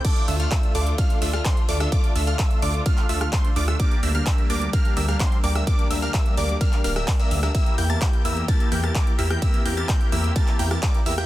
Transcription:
<<
  \new Staff \with { instrumentName = "Digital synth lead" } { \time 4/4 \key d \minor \tempo 4 = 128 d'''8 e'''16 f'''16 e'''8 d'''8 f'''8 e'''16 f'''16 c'''16 r16 d'''16 e'''16 | d'''8 e'''16 f'''16 e'''8 d'''8 f'''8 e'''16 f'''16 c'''16 r16 d'''16 e'''16 | d'''8 e'''16 f'''16 e'''8 d'''8 f'''8 e'''16 f'''16 c'''16 r16 d'''16 e'''16 | d'''8 e'''16 f'''16 e'''8 d'''8 f'''8 f'''16 e'''16 r16 e'''8 e'''16 |
e'''8 g'''16 a'''16 g'''8 e'''8 a'''8 g'''16 a'''16 d'''16 r16 e'''16 g'''16 | e'''8 g'''16 a'''16 g'''8 e'''8 a'''8 g'''16 a'''16 d'''16 r16 e'''16 g'''16 | }
  \new Staff \with { instrumentName = "Supersaw synth" } { \time 4/4 \key d \minor <a d' f' a' d''>8 <a d' f' a' e''>16 <a d' f' a' f''>16 <a f' e''>8 <a d' f' a' d''>8 <a d' f' a' f''>8 <a d' f' a' e''>16 <a d' f' a' f''>16 <a d'>16 r16 <a d' f' a' d''>16 <a d' f' a' e''>16 | <a d' f' a' d''>8 <a d' f' a' e''>16 <a d' f' a' f''>16 <a d' f' a' e''>8 <a d' f' a' d''>8 <a d' f' a' f''>8 <a d' f' a' e''>16 <a d' f' a' f''>16 r8 <a d' f' a' d''>16 <a d' f' a' e''>16 | <bes d' g' bes' d''>8 <bes d' g' bes' e''>16 <bes d' g' bes' f''>16 r8 <bes d' g' bes' d''>8 <bes d' g' bes' f''>8 <bes d' g' bes' e''>16 <bes d' g' bes' f''>16 <bes d' g' bes' c''>16 r16 <bes d' g' bes' d''>16 <bes d' g' bes' e''>16 | <bes d' g' bes' d''>8 <bes d' g' bes' e''>16 <bes d' g' bes' f''>16 <bes e''>8 <bes d' g' bes' d''>8 <bes d' g' bes' f''>8 <bes d' g' bes' f''>16 <bes d' g' bes' e''>16 r16 <bes d' g' bes' e''>8 <bes d' g' bes' e''>16 |
<bes e' bes' e''>8 <bes e' g' bes' g''>16 <bes e' g' bes' a''>16 r8 <bes e' g' bes' e''>8 <bes e' g' bes' a''>8 <bes e' g' bes' g''>16 <bes e' g' bes' a''>16 e'16 r16 <bes e' g' bes' e''>16 <bes e' g' bes' g''>16 | <bes e' g' bes' e''>8 <bes e' g' bes' g''>16 <bes e' g' bes' a''>16 <bes e' g' bes' g''>8 <bes e' g' bes' e''>8 <bes e' g' bes' a''>8 <bes e' g' bes' g''>16 <bes e' g' bes' a''>16 <g' d''>16 r16 <bes e' g' bes' e''>16 <bes e' g' bes' g''>16 | }
  \new Staff \with { instrumentName = "String section" } { \time 4/4 \key d \minor << { <d f'>1~ | <d f'>1 | <g d'>1~ | <g d'>1 |
<e g'>1~ | <e g'>1 | } \\ { a1~ | a1 | bes1~ | bes1~ |
bes1 | c'1 | } >> }
  \new Staff \with { instrumentName = "Detuned saw bass" } { \clef bass \time 4/4 \key d \minor r8 d,8 r8 d,8 r8 d,8 r8 d,8 | r8 d,8 r8 d,8 r8 d,8 r8 d,8 | r8 d,8 r8 d,8 r8 d,8 r8 d,8 | r8 d,8 r8 d,8 r8 d,,8 r8 d,8 |
r8 e,8 r8 e,8 r8 e,8 r8 e,8 | r8 e,8 r8 e,8 r8 e,8 r8 e,8 | }
  \new DrumStaff \with { instrumentName = "Drums" } \drummode { \time 4/4 <cymc hh bd cymr>16 hh16 hho16 hh16 <hc hh bd cymr>16 hh16 hho16 hh16 <hh bd cymr>16 hh16 hho16 <hh ss>16 <hc hh bd cymr>16 hh16 hho16 <hh ss>16 | <hh bd cymr>16 hh16 hho16 hh16 <hc hh bd cymr>16 hh16 hho16 hh16 <hh bd cymr>16 <hc hh>16 hho16 <hh ss>16 <hc hh bd cymr>16 hh16 hho16 <hh ss>16 | <hh bd cymr>16 hh16 hho16 hh16 <hc hh bd cymr>16 hh16 hho16 hh16 <hh bd cymr>16 hh16 hho16 <hh ss>16 <hc hh bd cymr>16 hh16 hho16 <hh ss>16 | <hh bd cymr>16 hh16 hho16 hh16 <hc hh bd cymr>16 hh16 hho16 hh16 <hh bd cymr>16 <hc hh>16 hho16 <hh ss>16 <hc hho bd cymr>16 hh16 hho16 <hh ss>16 |
<hh bd cymr>16 hh16 hho16 hh16 <hc hh bd cymr>16 hh16 hho16 hh16 <hh bd cymr>16 hh16 hho16 <hh ss>16 <hc hh bd cymr>16 hh16 hho16 <hh ss>16 | <hh bd cymr>16 hh16 hho16 hh16 <hc hh bd cymr>16 hh16 hho16 hh16 <hh bd cymr>16 <hc hh>16 hho16 <hh ss>16 <hc hh bd cymr>16 hh16 hho16 <hh ss>16 | }
>>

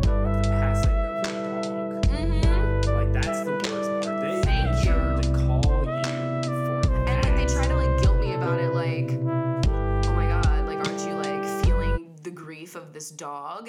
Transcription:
<<
  \new Staff \with { instrumentName = "Flugelhorn" } { \time 6/8 \key g \major \tempo 4. = 50 d''16 e''2~ e''8 r16 | b'8 d''8 e''16 b'16 d''8 e''8 g''16 e''16 | e''8 r8 c''16 e''8. d''8 c''8 | b'8 c''8 b'16 a'16 b'8 r8 e'8 |
g'4 g'4. b'8 | }
  \new Staff \with { instrumentName = "Tine electric piano" } { \time 6/8 \key g \major <g e' a' b'>4. <g e' a' b'>4. | <g e' a' b'>4. <g e' a' d''>4. | <c b e' d''>4. <c b e' d''>4. | <b, c e' d''>4. <b, c e' b'>4. |
<g e' a' bes' b'>4. <g e' a' d''>4. | }
  \new Staff \with { instrumentName = "Fretless electric bass" } { \clef bass \time 6/8 \key g \major g,,4 r4. fis,,8 | g,,4 r4. b,,8 | c,4 r4. b,,8 | c,4 r2 |
g,,4 r4. fis,,8 | }
  \new DrumStaff \with { instrumentName = "Drums" } \drummode { \time 6/8 <hh bd>8 hh8 <hh bd>8 <hc hh>8 hh8 <hh bd>8 | <hh bd>8 hh8 hh8 <hc hh>8 hh8 <hh bd>8 | <hh bd>8 hh8 <hh bd>8 <hc hh>8 hh8 <hh bd>8 | <hh bd>8 hh8 <hh bd>8 r4. |
<hh bd>8 hh8 <hh bd>8 <hh ss>8 hh8 <hh bd>8 | }
>>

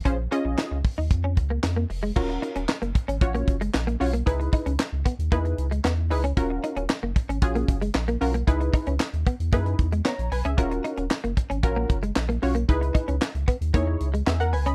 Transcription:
<<
  \new Staff \with { instrumentName = "Analog polysynth" } { \time 4/4 \key bes \phrygian \tempo 4 = 114 << { r1 | \key ees \phrygian r1 | r1 | r1 |
r2. <des'' bes''>8 <ces'' aes''>16 <aes' fes''>16~ | <aes' fes''>16 r2. r8. | r2. <aes' fes''>16 <bes' ges''>16 <ces'' aes''>16 <ees'' ces'''>16 | } \\ { <des' f' aes' c''>8 <des' f' aes' ees''>4 r2 r8 | <des' f' ges' bes'>4 r4 <des' f' ges' des''>8 r4 <des' f' ges' des''>8 | <ees' fes' aes' ces''>4 r4 <ees' fes' aes' ces''>8 r4 <ees' fes' aes' ces''>8 | <des' f' ges' bes'>4 r4 <des' f' ges' aes'>8 r4 <des' f' ges' bes'>8 |
<ees' fes' aes' ces''>4 r4 <ees' fes' aes' ces''>8 r4. | <des' f' ges' bes'>4 r4 <des' f' ges' bes'>8 r4 <des' f' ges' des''>8 | <ees' fes' aes' ces''>4 r4 <ees' fes' aes' des''>8 r4. | } >> }
  \new Staff \with { instrumentName = "Clean electric guitar" } { \time 4/4 \key bes \phrygian des'16 r16 des'16 r16 ees'16 r8 ees'16 r16 des'16 r16 bes16 r16 bes16 r16 aes16 | \key ees \phrygian r8 ees'16 des'16 r16 bes16 r16 des'16 r16 bes16 r16 aes16 r16 bes16 r16 bes16 | r8 ees'16 des'16 r8 ces'16 r16 bes16 r8 aes16 ces'16 r8 des'16 | r8 ees'16 des'16 r16 bes16 r16 des'16 r16 bes16 r16 aes16 r16 bes16 r16 bes16 |
r8 ees'16 des'16 r8 ces'16 r16 bes16 r8 aes16 ces'16 r8 des'16 | r8 ees'16 des'16 r16 bes16 r16 des'16 r16 bes16 r16 aes16 r16 bes16 r16 bes16 | r8 ees'16 des'16 r8 ces'16 r16 bes16 r8 aes16 ces'16 r8 des'16 | }
  \new Staff \with { instrumentName = "Sub bass" } { \clef bass \time 4/4 \key bes \phrygian bes,,8 r16 bes,,16 r16 des,16 r16 ees,16 f,8 des,8 f,8 f,,8 | \key ees \phrygian ees,,8 r16 ees,,16 r16 ges,,16 r16 aes,,16 bes,,8 ges,,8 bes,,8 ces,8 | des,8 r16 des,16 r16 des,16 r16 ees,16 fes,8 des,8 fes,8 des,8 | ees,,8 r16 ees,,16 r16 ges,,16 r16 aes,,16 bes,,8 ges,,8 bes,,8 ces,8 |
des,8 r16 des,16 r16 ees,16 r16 fes,16 ges,8 fes,8 r16 bes,,16 ces,16 des,16 | ees,,8 r16 ees,,16 r16 ges,,16 r16 aes,,16 bes,,8 ges,,8 bes,,8 ces,8 | des,8 r16 des,16 r16 des,16 r16 ees,16 fes,8 des,8 fes,8 des,8 | }
  \new DrumStaff \with { instrumentName = "Drums" } \drummode { \time 4/4 <hh bd>8 hh8 <hc hh sn>8 <hho bd>8 <hh bd>8 <hh bd>8 <hc hh sn>8 hho8 | <cymc bd>16 hh16 hh16 hh16 <hc sn>16 hh16 <hh bd>16 hh16 <hh bd>16 hh16 <hh bd>16 hh16 <hc sn>16 hh16 hho16 hh16 | <hh bd>16 hh16 <hh bd>16 hh16 <hc sn>8 <hh bd>16 hh16 <hh bd>16 hh16 hh16 hh16 <hc sn>8 hho16 hh16 | <hh bd>8 hh16 hh16 <hc sn>8 <hh bd>16 hh16 <hh bd>16 hh16 <hh bd>16 hh16 <hc sn>16 hh16 hho16 hh16 |
<hh bd>16 hh16 <hh bd>16 hh16 <hc sn>16 hh16 <hh bd>16 hh16 <hh bd>16 hh16 <hh bd>16 hh16 <hc sn>16 hh16 hho16 hh16 | <hh bd>16 hh16 hh16 hh16 <hc sn>16 hh16 <hh bd>16 hh16 <hh bd>8 <hh bd>16 hh16 <hc sn>16 hh16 hho16 hh16 | <hh bd>16 hh16 <hh bd>16 hh16 <hc sn>16 hh16 <hh bd>16 hh16 <hh bd>8 hh16 hh16 <hc sn>16 hh16 hho16 hh16 | }
>>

